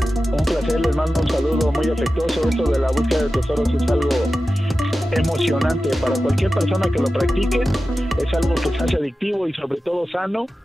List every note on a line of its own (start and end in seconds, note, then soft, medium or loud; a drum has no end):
0.00 0.79 G1 loud
0.00 0.14 A#3 medium
0.00 8.99 E4 medium
0.00 8.99 E5 medium
0.00 closed hi-hat medium
0.00 high woodblock soft
0.06 closed hi-hat soft
0.09 closed hi-hat soft
0.16 0.23 A#3 loud
0.16 closed hi-hat soft
0.24 closed hi-hat medium
0.39 kick loud
0.39 closed hi-hat soft
0.44 snare loud
0.44 closed hi-hat soft
0.47 closed hi-hat medium
0.47 high woodblock soft
0.52 closed hi-hat soft
0.61 0.69 A#3 loud
0.61 closed hi-hat soft
0.70 0.83 A#3 loud
0.70 closed hi-hat medium
0.84 2.61 C2 medium
0.84 0.92 F4 medium
0.84 kick loud
0.84 closed hi-hat soft
0.84 high woodblock medium
0.93 closed hi-hat medium
1.07 closed hi-hat soft
1.15 1.22 D4 medium
1.15 kick loud
1.15 closed hi-hat medium
1.19 kick medium
1.22 kick medium
1.26 kick medium
1.26 snare loud
1.26 closed hi-hat soft
1.26 high woodblock soft
1.38 1.51 F4 medium
1.38 closed hi-hat medium
1.52 1.59 A#3 medium
1.52 closed hi-hat soft
1.61 kick loud
1.61 closed hi-hat medium
1.75 1.83 F4 loud
1.75 closed hi-hat soft
1.75 high woodblock soft
1.83 1.96 A#3 medium
1.83 closed hi-hat medium
1.97 2.05 A#3 loud
1.97 closed hi-hat soft
2.06 kick loud
2.06 closed hi-hat medium
2.06 high woodblock medium
2.20 closed hi-hat soft
2.29 snare loud
2.29 closed hi-hat medium
2.43 2.50 A#3 loud
2.43 kick loud
2.43 closed hi-hat soft
2.43 high tom medium
2.52 2.65 A#3 loud
2.52 closed hi-hat medium
2.52 high woodblock medium
2.66 3.21 C2 medium
2.66 2.74 F4 medium
2.66 closed hi-hat soft
2.74 closed hi-hat medium
2.88 closed hi-hat soft
2.93 closed hi-hat soft
2.97 3.10 A#3 loud
2.97 closed hi-hat medium
2.97 high woodblock soft
3.04 closed hi-hat soft
3.11 snare loud
3.11 closed hi-hat soft
3.20 3.44 D1 medium
3.20 3.32 A#3 medium
3.20 closed hi-hat medium
3.34 3.42 A#2 loud
3.34 kick loud
3.34 closed hi-hat soft
3.34 high woodblock medium
3.43 3.62 A#1 medium
3.43 closed hi-hat medium
3.57 3.61 A#3 loud
3.57 closed hi-hat soft
3.65 4.43 D2 loud
3.65 3.78 B3 medium
3.65 closed hi-hat medium
3.79 3.87 B3 loud
3.79 closed hi-hat soft
3.88 4.01 F4 loud
3.88 kick loud
3.88 closed hi-hat medium
4.02 closed hi-hat soft
4.02 high woodblock soft
4.11 snare loud
4.11 closed hi-hat medium
4.25 4.32 B3 loud
4.25 closed hi-hat soft
4.33 4.47 B3 loud
4.33 kick loud
4.33 closed hi-hat medium
4.33 high woodblock medium
4.47 6.25 G2 medium
4.47 closed hi-hat soft
4.56 closed hi-hat medium
4.70 kick loud
4.70 closed hi-hat soft
4.79 4.86 D4 medium
4.79 closed hi-hat medium
4.79 high woodblock soft
4.82 high woodblock soft
4.90 snare loud
4.90 closed hi-hat soft
4.90 high woodblock soft
5.02 5.15 F4 medium
5.02 closed hi-hat medium
5.16 5.23 B3 loud
5.16 kick loud
5.16 closed hi-hat soft
5.24 closed hi-hat medium
5.28 closed hi-hat medium
5.31 closed hi-hat medium
5.35 closed hi-hat soft
5.38 5.47 F4 loud
5.38 closed hi-hat soft
5.41 closed hi-hat soft
5.43 closed hi-hat soft
5.45 5.60 B3 medium
5.45 closed hi-hat soft
5.47 closed hi-hat medium
5.61 5.69 B3 loud
5.61 kick loud
5.61 closed hi-hat soft
5.61 high woodblock medium
5.70 5.83 F4 loud
5.70 closed hi-hat medium
5.84 closed hi-hat soft
5.90 snare loud
5.90 closed hi-hat soft
5.92 kick medium
5.92 closed hi-hat medium
5.97 closed hi-hat soft
6.07 6.14 B3 loud
6.07 closed hi-hat soft
6.07 high tom medium
6.07 high woodblock soft
6.15 6.29 B3 loud
6.15 closed hi-hat medium
6.29 7.26 G2 medium
6.29 closed hi-hat soft
6.38 kick loud
6.38 closed hi-hat medium
6.52 closed hi-hat soft
6.52 high woodblock medium
6.61 6.68 D4 medium
6.61 closed hi-hat medium
6.75 closed hi-hat soft
6.83 6.97 F4 medium
6.83 kick loud
6.83 closed hi-hat medium
6.83 high woodblock medium
6.98 7.05 B3 loud
6.98 closed hi-hat soft
7.06 closed hi-hat medium
7.20 7.29 F4 loud
7.20 kick loud
7.20 closed hi-hat soft
7.29 8.07 F#1 loud
7.29 7.42 B3 medium
7.29 closed hi-hat medium
7.29 high woodblock medium
7.43 7.50 B3 loud
7.43 closed hi-hat soft
7.51 7.65 F#4 loud
7.51 closed hi-hat medium
7.66 kick medium
7.66 closed hi-hat soft
7.68 kick medium
7.70 kick medium
7.72 kick medium
7.72 snare loud
7.72 closed hi-hat medium
7.72 high woodblock medium
7.75 kick soft
7.78 kick soft
7.82 kick soft
7.85 7.96 B3 loud
7.85 kick soft
7.97 8.11 B3 loud
7.97 closed hi-hat medium
8.11 8.99 B1 medium
8.11 kick loud
8.11 closed hi-hat soft
8.11 high woodblock medium
8.20 closed hi-hat medium
8.34 closed hi-hat soft
8.42 8.50 C#4 medium
8.42 kick medium
8.42 closed hi-hat medium
8.57 snare loud
8.57 closed hi-hat soft
8.57 high woodblock medium
8.65 8.79 F#4 medium
8.65 closed hi-hat medium
8.79 8.87 B3 loud
8.79 closed hi-hat soft
8.88 kick loud
8.88 closed hi-hat medium